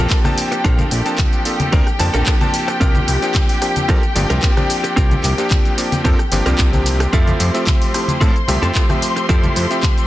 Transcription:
Already playing: F3 A#3 C4 D4 G4 A4 G5 A5
0.00 D4 F4 A#4
0.10 kick, clap, closed hi-hat, shaker
0.24 F3 A#3 C4 D4 A5, cross-stick, closed hi-hat, high conga, shaker
0.37 muted clean electric guitar stroke, open hi-hat, shaker
0.52 muted clean electric guitar stroke, closed hi-hat, shaker
0.64 A#1 F3 A#3 C4 D4 F4 A4 A#4 A5, kick, closed hi-hat, shaker
0.78 closed hi-hat, high conga, shaker
0.91 A#1, open hi-hat, shaker
1.05 F3 A#3 C4 D4 A5, closed hi-hat, shaker
1.18 kick, clap, closed hi-hat, high conga, shaker
1.33 closed hi-hat, shaker
1.45 F3 A#3 C4 D4 A4, open hi-hat, shaker
1.60 closed hi-hat, high conga, shaker
1.72 D2 F3 A#3 C4 D4 F4 A4 A#4, kick, closed hi-hat, shaker
1.87 cross-stick, closed hi-hat, shaker
1.99 F2 F3 A#3 C4 D4 A5, muted clean electric guitar stroke, open hi-hat, high conga, shaker
2.14 A#1 D4 F4 A4 A#4, closed hi-hat, low conga, shaker
2.26 kick, clap, closed hi-hat, shaker
2.40 F3 A#3 C4 D4 A5, closed hi-hat, high conga, shaker
2.54 muted clean electric guitar stroke, open hi-hat, shaker
2.68 muted clean electric guitar stroke, cross-stick, closed hi-hat, shaker
2.80 C2 F3 A#3 C4 D4 F4 G4 A#4, kick, closed hi-hat, shaker
2.95 closed hi-hat, high conga, shaker
3.08 C2, open hi-hat, shaker
3.22 F3 A#3 C4 D4 G4, closed hi-hat, shaker
3.34 kick, clap, closed hi-hat, high conga, shaker
3.49 open hi-hat, shaker
3.61 F3 A#3 C4 D4 G4, cross-stick, open hi-hat, shaker
3.76 closed hi-hat, high conga, shaker
3.88 F2 F3 A#3 C4 D4 F4 G4 A4 A#4, kick, closed hi-hat, shaker
4.03 closed hi-hat, shaker
4.15 G1 F3 A#3 C4 D4 G4, muted clean electric guitar stroke, open hi-hat, high conga, shaker
4.30 C2 C4 F4 G4 A#4, closed hi-hat, low conga, shaker
4.42 kick, clap, closed hi-hat, shaker
4.57 F3 A#3 C4 D4 G4, cross-stick, closed hi-hat, high conga, shaker
4.69 muted clean electric guitar stroke, open hi-hat, shaker
4.84 muted clean electric guitar stroke, closed hi-hat, shaker
4.96 C2 F3 A#3 C4 D4 F4 G4 A#4, kick, closed hi-hat, shaker
5.11 closed hi-hat, high conga, shaker
5.23 C2, clap, open hi-hat, low conga, shaker
5.38 F3 A#3 C4 D4 G4, closed hi-hat, shaker
5.51 kick, clap, closed hi-hat, high conga, shaker
5.65 closed hi-hat, shaker
5.77 F3 A#3 C4 D4 G4, open hi-hat, shaker
5.92 closed hi-hat, high conga, shaker
6.04 F2 F3 A#3 C4 D4 F4 G4 A4 A#4, kick, closed hi-hat, shaker
6.19 cross-stick, closed hi-hat, shaker
6.32 G1 F3 A#3 C4 D4 G4, muted clean electric guitar stroke, open hi-hat, high conga, shaker
6.46 C2 F3 A#3 C4 D4 F4 G4 A#4, closed hi-hat, low conga, shaker
6.58 C2, kick, clap, closed hi-hat, shaker
6.73 F3 A#3 C4 D4 G4, closed hi-hat, high conga, shaker
6.86 muted clean electric guitar stroke, open hi-hat, shaker
7.00 muted clean electric guitar stroke, cross-stick, closed hi-hat, shaker
7.12 F2 F3 A3 C4 E4 F4 G4 A4 C5 E5 C6, kick, closed hi-hat, shaker
7.27 closed hi-hat, high conga, shaker
7.40 F2, open hi-hat, shaker
7.54 F3 A3 C4 G4 E5, closed hi-hat, shaker
7.67 kick, clap, closed hi-hat, high conga, shaker
7.82 open hi-hat, shaker
7.94 F3 A3 C4 E4 G4, cross-stick, open hi-hat, shaker
8.08 closed hi-hat, high conga, shaker
8.21 A2 F3 A3 C4 E4 F4 A4, kick, closed hi-hat, shaker
8.36 closed hi-hat, shaker
8.48 C2 F3 A3 C4 G4 E5, muted clean electric guitar stroke, open hi-hat, high conga, shaker
8.62 F2 C4 E4 F4 A4, closed hi-hat, low conga, shaker
8.75 kick, clap, closed hi-hat, shaker
8.89 F3 A3 C4 G4 E5, cross-stick, closed hi-hat, high conga, shaker
9.02 muted clean electric guitar stroke, open hi-hat, shaker
9.16 muted clean electric guitar stroke, closed hi-hat, shaker
9.29 F2 F3 A3 C4 E4 F4 G4 A4 E5, kick, closed hi-hat, shaker
9.43 closed hi-hat, high conga, shaker
9.56 F2, open hi-hat, shaker
9.70 F3 A3 C4 G4 E5, closed hi-hat, shaker
9.83 kick, clap, closed hi-hat, high conga, shaker
9.98 closed hi-hat, shaker

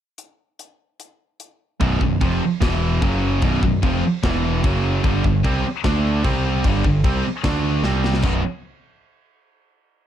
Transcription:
0.18 closed hi-hat
0.59 closed hi-hat
1.00 closed hi-hat
1.40 closed hi-hat
1.80 B0 B1 F#2 B2, kick, crash
2.01 B0 B1 F#2, kick
2.21 F1 F2 C3 F3, kick, crash
2.61 E1 E2 B2 E3, kick, snare, crash
3.01 F#1 F#2 C#3 F#3, kick, crash
3.42 B0 B1 F#2 B2, kick, crash
3.62 B0 B1 F#2, kick
3.82 F1 F2 C3 F3, kick, crash
4.23 E1 E2 B2 E3, kick, snare, crash
4.63 F#1 F#2 C#3 F#3, kick, crash
5.03 G1 G2 D3 G3, kick, crash
5.24 G1 G2 D3, kick
5.43 C2 C3 G3 C4, kick, crash
5.84 D2 D3 A3 D4, kick, snare, crash
6.24 C2 C3 G3 C4, kick, crash
6.64 G1 G2 D3 G3, kick, crash
6.84 G2 D3, kick
7.04 C2 C3 G3 C4, kick, crash
7.44 D2 D3 A3 D4, kick, snare, crash
7.83 C2 C3 G3 C4, snare
8.04 snare
8.14 snare
8.22 B0 B1 F#2 B2, kick, crash

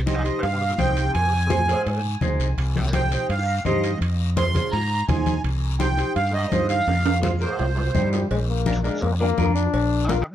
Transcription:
Already playing: C2
0.06 D#4 G4 C5 D#5, high conga, high timbale, short guiro
0.24 D#4 G4 C5, high timbale, short guiro
0.43 G2 F5, high conga, high timbale, long guiro
0.78 C2 D#4 G4 C5 G5, high conga, high timbale, short guiro
0.97 high timbale, short guiro
1.14 F2 G#5, high conga, high timbale, long guiro
1.50 F4 G#4 C5, high conga, high timbale, short guiro
1.68 F4 G#4 C5, high timbale, short guiro
1.86 G#2, high conga, high timbale, long guiro
2.21 D2 D#4 G#4 C5, high conga, low conga, high timbale, short guiro
2.40 C2, high timbale, short guiro
2.57 C2, high conga, high timbale, long guiro
2.76 high conga
2.93 D#4 G4 C5 G5, high conga, high timbale, short guiro
3.12 D#4 G4 C5, high timbale, short guiro
3.29 G2 F5, high conga, high timbale, long guiro
3.65 G2 D#4 G4 C5 D#5, high conga, high timbale, short guiro
3.84 high timbale, short guiro
4.01 F2, high conga, high timbale, long guiro
4.37 F4 G#4 C5 C6, high conga, high timbale, short guiro
4.54 F4 G#4 C5, low conga, high timbale, short guiro
4.72 G#2 A#5, high conga, high timbale, long guiro
5.08 D#2 D#4 G#4 C5 G#5, high conga, low conga, high timbale, low timbale, short guiro
5.26 high conga, high timbale, short guiro
5.44 C2, high conga, high timbale, long guiro
5.79 D#4 G4 C5 G5, high conga, high timbale, short guiro
5.97 D#4 G4 C5, high timbale, short guiro
6.16 G2 F5, high conga, high timbale, long guiro
6.34 D#5
6.52 G2 D#4 G4 C5, high conga, high timbale, low timbale, short guiro
6.69 F5, high timbale, short guiro
6.87 F2, high timbale, long guiro
7.06 high timbale
7.22 F4 G#4 C5 F5, high conga, low timbale, short guiro
7.40 F4 G#4 A#4 C5, short guiro
7.59 C2, high conga, low timbale, long guiro
7.77 low timbale
7.94 G2 G3 D#4 G4 C5, high conga, low conga, short guiro
8.13 low timbale, short guiro
8.31 A#1 G#3, cowbell, high conga, long guiro
8.49 A#3
8.66 D4 F4 A#4, high conga, short guiro
8.84 G#3 D4 F4 A#4, short guiro
9.02 F2 A#3, cowbell, high conga, long guiro
9.20 A#3 D4 F4 A#4
9.37 F2 D4 F4 A#4, high conga, low timbale, short guiro
9.55 D4, short guiro
9.73 A#1, cowbell, high conga, long guiro
10.08 D4 F4 A#4, high conga, short guiro

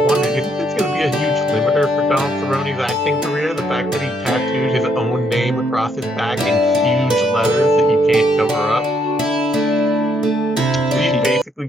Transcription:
Already playing: D3 D4
0.09 G2 G4
0.15 F#4
0.23 G4
0.44 D4
0.79 F#4
1.12 D3 G4
1.48 D4
1.83 D4
2.17 G2 E3 D4 G4
2.53 D4
2.88 A4
3.22 E2 A4
3.57 F#2
3.92 G2 G4
4.26 A2 E3 A3 C4
5.32 C3
6.02 A2
6.37 G2 D3 B3 D4 E4
6.75 D4
7.10 B4
7.44 D3 A4
8.13 G4
8.49 D3 F#4
8.84 D4
9.19 E4
9.54 A3 D4
10.23 A3
10.56 C3 E4
10.91 D4
11.25 B4

